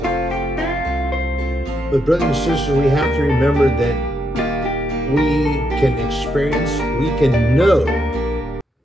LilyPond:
<<
  \new Staff \with { instrumentName = "Clean electric guitar" } { \time 4/4 \key g \minor \tempo 4 = 111 f'8 g'8 f'4 c''4. r8 | f'8 g'4 bes'8 a'8 g'4 r8 | f'8 g'4 bes'8 a'8 g'4 r8 | a'8 bes'4 d''8 c''8 bes'4 r8 | }
  \new Staff \with { instrumentName = "Grand piano" } { \time 4/4 \key g \minor <a f' c''>1 | <bes g' d''>1 | <bes g' ees''>2.~ <bes g' ees''>8 <bes g' ees''>8 | <a bes g' d''>2~ <a bes g' d''>8 <bes g' f''>4. | }
  \new Staff \with { instrumentName = "Steel-string acoustic guitar" } { \time 4/4 \key g \minor <f c' f' a'>8 <c' f' a'>8 <f c' f' a'>8 <c' f' a'>4 <c' f' a'>8 <f c' f' a'>4 | <g, d g bes d' g'>8 <g bes d' g'>8 <g bes d' g'>8 <g bes d' g'>4 <g bes d' g'>8 <g bes d' g'>4 | <ees g bes ees' g'>8 <bes ees' g'>8 <g bes ees' g'>8 <bes ees' g'>4 <bes ees' g'>8 <g bes ees' g'>4 | <g, d g bes d' g'>8 <g bes d' g'>8 <g bes d' g'>8 <g bes d' g'>4 <g bes d' g'>8 <g bes d' g'>4 | }
  \new Staff \with { instrumentName = "Sub bass" } { \clef bass \time 4/4 \key g \minor f,,4. c,4. a,,8 f,,8 | g,,4. d,4. bes,,8 f,,8 | ees,,4. bes,,4. g,,8 f,,8 | g,,4. d,4. bes,,8 ees,,8 | }
>>